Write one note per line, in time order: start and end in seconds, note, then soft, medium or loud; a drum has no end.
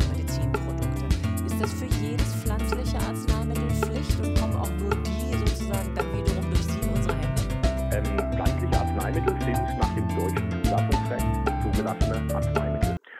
0.00 0.29 E2 medium
0.00 0.13 C3 loud
0.00 1.07 C3 medium
0.00 3.23 C4 medium
0.00 5.42 D4 medium
0.00 1.07 E4 medium
0.00 kick loud
0.00 mid tom medium
0.00 cabasa soft
0.14 0.27 C4 medium
0.14 cabasa soft
0.28 1.11 C2 medium
0.28 0.54 C3 medium
0.28 cabasa medium
0.41 mid tom medium
0.41 cabasa soft
0.54 0.81 E3 medium
0.54 cross-stick loud
0.54 cabasa soft
0.69 cabasa soft
0.82 0.95 C3 medium
0.82 mid tom medium
0.82 cabasa medium
0.96 1.10 G3 medium
0.96 cabasa soft
1.10 1.84 F2 medium
1.10 3.26 F3 medium
1.10 5.42 A4 medium
1.10 kick loud
1.10 cabasa soft
1.23 1.49 A2 loud
1.23 mid tom medium
1.23 cabasa soft
1.37 cabasa medium
1.51 1.64 A3 medium
1.51 cabasa soft
1.64 1.90 A2 medium
1.64 cross-stick loud
1.64 mid tom medium
1.64 cabasa soft
1.91 2.38 A2 medium
1.91 2.18 D3 medium
1.91 kick medium
1.91 cabasa medium
2.05 mid tom medium
2.05 cabasa soft
2.18 2.31 A2 loud
2.18 kick loud
2.18 cabasa soft
2.32 2.58 F3 medium
2.32 cabasa soft
2.45 3.02 C2 medium
2.45 mid tom medium
2.45 cabasa medium
2.59 2.85 A2 medium
2.59 cabasa soft
2.72 cross-stick loud
2.72 cabasa soft
2.86 3.00 A3 medium
2.86 mid tom medium
2.86 cabasa soft
3.00 3.26 A2 medium
3.00 3.18 A2 medium
3.00 kick medium
3.00 cabasa medium
3.14 cabasa soft
3.24 mid tom medium
3.24 cabasa soft
3.28 4.02 D2 loud
3.28 5.44 D3 medium
3.28 3.54 F3 medium
3.28 5.45 F4 medium
3.28 kick loud
3.28 cabasa soft
3.32 cabasa soft
3.42 cabasa soft
3.55 3.68 A2 loud
3.55 cabasa medium
3.69 3.95 A3 medium
3.69 mid tom medium
3.69 cabasa soft
3.83 cross-stick loud
3.83 cabasa soft
3.96 4.22 A2 loud
4.09 4.64 F2 medium
4.09 kick loud
4.09 mid tom medium
4.09 cabasa medium
4.23 4.36 D4 medium
4.23 cabasa soft
4.36 4.63 A2 medium
4.36 kick loud
4.36 cabasa soft
4.51 mid tom medium
4.51 cabasa soft
4.64 5.47 D2 medium
4.64 4.90 F3 medium
4.64 cabasa medium
4.79 cabasa soft
4.91 5.04 A2 loud
4.91 cross-stick loud
4.91 mid tom medium
4.91 cabasa soft
5.05 5.31 A3 medium
5.05 cabasa soft
5.20 cabasa medium
5.32 5.46 A2 loud
5.32 mid tom medium
5.32 cabasa soft
5.45 6.20 C2 medium
5.45 9.78 C3 medium
5.45 9.78 C4 medium
5.45 7.62 G4 medium
5.45 7.62 B4 medium
5.45 kick loud
5.45 cabasa soft
5.60 5.73 A3 medium
5.60 cabasa soft
5.73 6.00 A2 loud
5.73 mid tom medium
5.73 cabasa medium
5.77 cabasa medium
5.80 cabasa soft
5.84 cabasa soft
6.00 6.27 E3 medium
6.00 cross-stick loud
6.00 cabasa soft
6.14 cross-stick soft
6.14 mid tom medium
6.27 6.74 E2 medium
6.27 6.40 A2 loud
6.27 kick loud
6.27 cabasa medium
6.41 6.68 G3 medium
6.41 cabasa soft
6.54 kick loud
6.54 mid tom medium
6.54 cabasa soft
6.68 6.81 A2 medium
6.68 cabasa soft
6.82 7.29 G1 medium
6.82 6.95 A3 medium
6.82 cabasa medium
6.95 7.08 A2 medium
6.95 mid tom medium
6.95 cabasa soft
7.09 7.21 C3 medium
7.09 cross-stick loud
7.09 cabasa soft
7.23 7.35 C3 loud
7.23 cabasa soft
7.36 7.54 G1 medium
7.36 7.49 G3 medium
7.36 kick medium
7.36 mid tom medium
7.36 cabasa medium
7.50 7.62 C3 loud
7.50 cabasa soft
7.63 8.38 C2 medium
7.63 7.76 C3 medium
7.63 9.81 D4 medium
7.63 9.81 E4 medium
7.63 8.17 E5 medium
7.63 kick loud
7.77 8.03 G3 medium
7.77 cabasa soft
7.91 mid tom medium
7.91 cabasa medium
8.05 8.31 C3 loud
8.05 cabasa soft
8.18 8.75 E5 medium
8.18 cross-stick loud
8.18 cabasa soft
8.32 8.45 C4 medium
8.32 mid tom medium
8.46 9.01 E2 medium
8.46 8.72 C3 medium
8.46 kick medium
8.46 cabasa medium
8.59 cabasa soft
8.72 8.99 E3 medium
8.72 9.51 G5 loud
8.72 kick loud
8.72 mid tom medium
8.72 cabasa soft
8.87 cabasa soft
9.00 9.74 C2 medium
9.00 9.13 C3 medium
9.00 cabasa medium
9.14 9.40 G3 medium
9.14 mid tom medium
9.14 cabasa soft
9.28 cross-stick medium
9.28 cabasa soft
9.41 9.67 C3 loud
9.41 cabasa soft
9.54 9.80 G5 loud
9.54 mid tom medium
9.54 cabasa medium
9.68 9.81 C4 medium
9.68 cabasa soft
9.81 10.56 F2 medium
9.81 10.08 A2 medium
9.81 11.98 F3 medium
9.81 11.99 C4 medium
9.81 12.97 D4 medium
9.81 12.97 A4 medium
9.81 10.33 A5 loud
9.81 kick loud
9.81 cabasa soft
9.97 mid tom medium
9.97 cabasa soft
10.09 10.35 D3 medium
10.09 cabasa soft
10.20 cabasa soft
10.24 cabasa soft
10.29 cabasa medium
10.37 10.49 A2 medium
10.37 cross-stick medium
10.37 mid tom medium
10.37 cabasa soft
10.51 10.77 F3 medium
10.64 11.11 A2 medium
10.64 10.93 F5 medium
10.64 kick medium
10.64 cabasa medium
10.77 11.04 A2 loud
10.77 mid tom medium
10.77 cabasa soft
10.91 11.49 A5 loud
10.91 kick loud
10.91 cabasa soft
11.05 11.18 A3 medium
11.05 cabasa soft
11.19 11.75 C2 medium
11.19 11.45 A2 loud
11.19 cabasa medium
11.26 mid tom medium
11.34 cabasa soft
11.46 11.72 D3 medium
11.46 11.84 G5 loud
11.46 cross-stick loud
11.46 cabasa soft
11.60 mid tom medium
11.60 cabasa soft
11.73 11.86 A2 medium
11.73 11.91 A2 medium
11.73 kick medium
11.73 cabasa medium
11.87 12.01 F3 medium
11.87 cabasa soft
12.01 12.74 D2 medium
12.01 12.97 D3 medium
12.01 12.97 F4 medium
12.01 12.07 E5 loud
12.01 kick loud
12.01 mid tom medium
12.01 cabasa soft
12.14 12.40 A2 loud
12.14 cabasa soft
12.29 12.54 D5 medium
12.29 cabasa medium
12.42 12.55 D4 medium
12.42 mid tom medium
12.42 cabasa soft
12.55 12.81 A2 medium
12.55 12.83 E5 medium
12.55 cross-stick loud
12.55 cabasa soft
12.81 12.97 F2 medium
12.81 12.97 F3 medium
12.81 12.87 F5 medium
12.81 kick medium
12.81 mid tom medium
12.81 cabasa medium